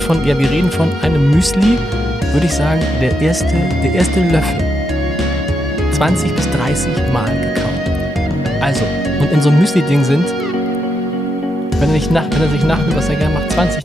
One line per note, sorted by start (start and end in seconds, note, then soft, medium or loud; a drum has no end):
0.00 1.58 A#4 medium
0.14 0.35 F#1 medium
0.14 0.39 G#3 medium
0.14 0.39 A#3 medium
0.14 0.39 F#4 medium
0.14 closed hi-hat medium
0.44 0.64 F#1 loud
0.44 0.69 G#3 medium
0.44 0.69 A#3 medium
0.44 0.69 F#4 medium
0.44 snare loud
0.44 closed hi-hat medium
0.73 0.94 F#2 loud
0.73 0.98 G#3 medium
0.73 0.98 A#3 medium
0.73 0.98 F#4 medium
0.73 closed hi-hat medium
1.03 1.24 F#1 loud
1.03 1.28 G#3 loud
1.03 1.28 A#3 loud
1.03 1.28 F#4 loud
1.03 kick medium
1.03 closed hi-hat medium
1.33 1.54 F#1 loud
1.33 1.58 G#3 medium
1.33 1.58 A#3 medium
1.33 1.58 F#4 medium
1.33 kick medium
1.33 closed hi-hat medium
1.62 1.83 F#1 loud
1.62 1.87 G#3 medium
1.62 1.87 A#3 medium
1.62 1.87 F#4 medium
1.62 2.18 A#4 medium
1.62 snare loud
1.62 closed hi-hat medium
1.78 mid tom medium
1.92 2.13 B1 loud
1.92 2.17 G#3 medium
1.92 2.17 A#3 medium
1.92 2.17 F4 medium
1.92 closed hi-hat medium
1.92 mid tom medium
2.22 2.43 C#2 loud
2.22 6.93 D#3 medium
2.22 2.33 F3 medium
2.22 6.93 F3 medium
2.22 6.93 G#3 medium
2.22 2.47 C#4 medium
2.22 4.57 C#4 medium
2.22 2.47 D#4 medium
2.22 2.47 F4 loud
2.22 6.93 F4 medium
2.22 2.51 C#5 loud
2.22 kick loud
2.22 closed hi-hat medium
2.22 crash medium
2.37 2.48 C#4 medium
2.51 2.72 C#2 loud
2.51 2.77 C#4 medium
2.51 2.63 D#4 medium
2.51 2.77 D#4 medium
2.51 2.77 F4 medium
2.51 3.37 D#5 loud
2.51 closed hi-hat medium
2.66 2.77 F4 medium
2.81 3.02 C#2 loud
2.81 2.92 F3 medium
2.81 3.06 C#4 medium
2.81 3.06 D#4 medium
2.81 3.06 F4 medium
2.81 snare loud
2.81 closed hi-hat medium
2.96 3.07 C#4 medium
3.11 3.32 C#2 loud
3.11 3.36 C#4 medium
3.11 3.36 D#4 medium
3.11 3.22 D#4 medium
3.11 3.36 F4 medium
3.11 kick medium
3.11 closed hi-hat medium
3.26 3.37 F4 medium
3.41 3.61 C#2 loud
3.41 3.52 F3 medium
3.41 3.66 C#4 medium
3.41 3.66 D#4 medium
3.41 3.66 F4 loud
3.41 3.99 F5 loud
3.41 kick medium
3.41 closed hi-hat medium
3.55 3.66 C#4 medium
3.55 mid tom loud
3.70 3.91 D#2 medium
3.70 3.95 C#4 medium
3.70 3.81 D#4 medium
3.70 3.95 D#4 medium
3.70 3.95 F4 medium
3.70 closed hi-hat medium
3.70 mid tom medium
3.85 3.96 F4 medium
4.00 4.21 C#2 loud
4.00 4.11 F3 medium
4.00 4.25 C#4 medium
4.00 4.25 D#4 medium
4.00 4.25 F4 medium
4.00 4.55 F5 loud
4.00 snare loud
4.00 closed hi-hat medium
4.15 4.26 C#4 medium
4.30 4.51 B1 loud
4.30 4.55 C#4 medium
4.30 4.55 D#4 medium
4.30 4.41 D#4 medium
4.30 4.55 G#4 medium
4.30 closed hi-hat medium
4.45 4.56 F4 medium
4.59 4.80 C#2 loud
4.59 4.70 F3 medium
4.59 6.95 B3 medium
4.59 4.84 C#4 medium
4.59 4.84 D#4 medium
4.59 4.84 F4 loud
4.59 4.90 D#5 loud
4.59 kick loud
4.59 closed hi-hat medium
4.74 4.85 C#4 medium
4.89 5.10 C#2 medium
4.89 5.14 C#4 medium
4.89 5.00 D#4 medium
4.89 5.14 D#4 medium
4.89 5.14 F4 medium
4.89 5.81 C#5 loud
4.89 closed hi-hat medium
5.04 5.15 F4 medium
5.19 5.40 C#2 loud
5.19 5.30 F3 medium
5.19 5.44 C#4 medium
5.19 5.44 D#4 medium
5.19 5.44 F4 medium
5.19 snare loud
5.19 closed hi-hat medium
5.34 5.45 C#4 medium
5.48 5.69 C#2 loud
5.48 5.74 C#4 medium
5.48 5.60 D#4 medium
5.48 5.74 D#4 medium
5.48 5.74 G#4 medium
5.48 kick loud
5.48 closed hi-hat medium
5.63 5.74 F4 medium
5.78 5.99 C#2 loud
5.78 5.89 F3 medium
5.78 6.03 C#4 medium
5.78 6.03 D#4 medium
5.78 6.03 G#4 loud
5.78 6.39 G#4 medium
5.78 kick medium
5.78 closed hi-hat medium
5.93 6.04 C#4 medium
5.93 mid tom loud
6.08 6.29 D#2 medium
6.08 6.33 C#4 medium
6.08 6.19 D#4 medium
6.08 6.33 D#4 medium
6.08 6.33 G#4 medium
6.08 closed hi-hat medium
6.08 mid tom medium
6.23 6.34 F4 medium
6.38 6.58 C#2 loud
6.38 6.49 F3 medium
6.38 6.63 C#4 medium
6.38 6.63 D#4 medium
6.38 6.63 F4 medium
6.38 6.93 B4 medium
6.38 snare loud
6.38 closed hi-hat medium
6.52 6.63 C#4 medium
6.67 6.88 F1 loud
6.67 6.92 C#4 medium
6.67 6.78 D#4 medium
6.67 6.92 D#4 medium
6.67 6.92 F4 medium
6.67 closed hi-hat medium
6.82 6.93 F4 medium
6.97 7.18 F#1 loud
6.97 7.08 F#3 loud
6.97 11.68 F#3 medium
6.97 7.22 A#3 loud
6.97 11.68 A#3 medium
6.97 7.22 C#4 medium
6.97 11.68 C#4 medium
6.97 7.22 F#4 loud
6.97 7.28 C#5 loud
6.97 kick loud
6.97 closed hi-hat medium
7.12 7.23 A#3 medium
7.27 7.48 F#1 loud
7.27 7.52 A#3 medium
7.27 7.38 C#4 medium
7.27 7.52 C#4 medium
7.27 7.52 F4 medium
7.27 8.16 D#5 loud
7.27 closed hi-hat medium
7.42 7.53 F#4 medium
7.56 7.77 F#1 loud
7.56 7.67 F#3 medium
7.56 7.82 A#3 medium
7.56 7.82 C#4 medium
7.56 7.82 D#4 medium
7.56 snare loud
7.56 closed hi-hat medium
7.71 7.82 A#3 medium
7.86 8.07 F#1 loud
7.86 8.11 A#3 medium
7.86 7.97 C#4 medium
7.86 8.11 C#4 medium
7.86 8.11 F#4 medium
7.86 kick medium
7.86 closed hi-hat medium
8.01 8.12 F#4 medium
8.16 8.37 F#1 loud
8.16 8.27 F#3 medium
8.16 8.41 A#3 loud
8.16 8.41 C#4 medium
8.16 8.41 D#4 loud
8.16 8.24 F5 loud
8.16 kick medium
8.16 closed hi-hat medium
8.31 8.42 A#3 medium
8.31 mid tom loud
8.46 8.66 G#1 loud
8.46 8.71 A#3 medium
8.46 8.57 C#4 medium
8.46 8.71 C#4 medium
8.46 8.71 F#4 medium
8.46 9.07 D#5 loud
8.46 closed hi-hat medium
8.46 mid tom medium
8.60 8.71 F#4 medium
8.75 8.96 F#1 loud
8.75 8.86 F#3 medium
8.75 9.00 A#3 medium
8.75 9.00 C#4 medium
8.75 9.00 F#4 medium
8.75 snare loud
8.75 closed hi-hat medium
8.90 9.01 A#3 medium
9.05 9.26 F1 medium
9.05 9.30 A#3 medium
9.05 9.16 C#4 medium
9.05 9.30 C#4 medium
9.05 9.30 F#4 medium
9.05 9.33 C#5 medium
9.05 closed hi-hat medium
9.20 9.31 F#4 medium
9.35 9.46 F#3 medium
9.35 9.60 A#3 loud
9.35 9.60 C#4 medium
9.35 9.60 F#4 loud
9.35 9.62 A#4 medium
9.49 9.61 A#3 medium
9.64 9.89 A#3 medium
9.64 9.75 C#4 medium
9.64 9.89 C#4 medium
9.64 9.89 F#4 medium
9.64 10.50 A#4 medium
9.79 9.90 F#4 medium
9.94 10.05 F#3 medium
9.94 10.19 A#3 medium
9.94 10.19 C#4 medium
9.94 10.19 G#4 medium
10.09 10.20 A#3 medium
10.24 10.49 A#3 medium
10.24 10.35 C#4 medium
10.24 10.49 C#4 medium
10.24 10.49 F#4 medium
10.39 10.50 F#4 medium
10.53 10.64 F#3 medium
10.53 10.79 A#3 loud
10.53 10.79 C#4 loud
10.53 10.79 F#4 loud
10.68 10.79 A#3 medium
10.83 11.08 A#3 medium
10.83 10.94 C#4 medium
10.83 11.08 C#4 medium
10.83 11.08 F#4 loud
10.98 11.09 F#4 medium
11.13 11.24 F#3 medium
11.13 11.38 A#3 medium
11.13 11.38 C#4 medium
11.13 11.38 F#4 loud
11.28 11.39 A#3 medium
11.43 11.68 A#3 medium
11.43 11.54 C#4 medium
11.43 11.68 C#4 medium
11.43 11.68 F#4 loud
11.57 11.68 F#4 medium
11.72 12.14 F#1 loud
11.72 13.80 C#3 medium
11.72 11.83 F#3 medium
11.72 13.80 F#3 medium
11.72 11.97 G#3 loud
11.72 13.80 G#3 medium
11.72 11.97 A#3 loud
11.72 13.80 A#3 medium
11.72 11.97 F#4 loud
11.72 13.80 F#4 medium
11.72 kick loud
11.72 closed hi-hat medium
11.72 crash loud
11.87 11.98 G#3 medium
12.02 12.27 G#3 medium
12.02 12.13 A#3 medium
12.02 12.27 A#3 medium
12.02 12.27 F#4 loud
12.02 closed hi-hat medium
12.17 12.28 F#4 medium
12.32 12.53 F#1 loud
12.32 12.43 F#3 medium
12.32 12.57 G#3 medium
12.32 12.57 A#3 medium
12.32 12.57 F#4 medium
12.32 12.91 A#4 medium
12.32 snare loud
12.32 closed hi-hat medium
12.47 12.58 G#3 medium
12.61 12.82 F#1 loud
12.61 12.86 G#3 medium
12.61 12.72 A#3 medium
12.61 12.86 A#3 medium
12.61 12.86 F#4 medium
12.61 closed hi-hat medium
12.76 12.87 F#4 medium
12.76 mid tom loud
12.91 13.12 F#1 loud
12.91 13.02 F#3 medium
12.91 13.16 G#3 medium
12.91 13.16 A#3 medium
12.91 13.16 F#4 loud
12.91 13.47 C#5 medium
12.91 closed hi-hat medium
13.06 13.17 G#3 medium
13.21 13.42 F#1 loud
13.21 13.46 G#3 medium
13.21 13.32 A#3 medium
13.21 13.46 A#3 medium
13.21 13.46 F#4 medium
13.21 kick medium
13.21 closed hi-hat medium
13.21 cowbell medium
13.36 13.47 F#4 medium
13.50 13.71 G#1 loud
13.50 13.62 F#3 medium
13.50 13.76 G#3 medium
13.50 13.76 A#3 medium
13.50 13.76 F#4 medium
13.50 13.80 D#5 medium
13.50 snare loud
13.50 closed hi-hat medium
13.65 13.76 G#3 medium